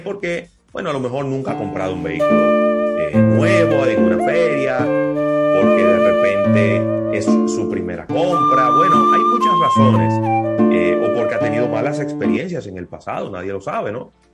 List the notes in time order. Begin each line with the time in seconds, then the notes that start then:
1.48 D3
2.19 D5
2.30 A3 D4 F4
3.13 A2 C5
3.41 D5
3.71 C5
3.96 A3 D4 F4
4.19 F5
4.28 D5 E5
4.79 D3 D5
4.87 C5
5.15 D5
5.61 A3 D4 F4
6.44 A2
7.27 A3 D4 F4
8.09 D3
8.32 D6
8.93 A3 D4 F4
9.41 C6
9.75 A2
9.93 A5 C6
10.22 A5
10.26 G5
10.43 D5
10.58 A3 D4 F4
11.41 D3
12.23 A3 D4 F4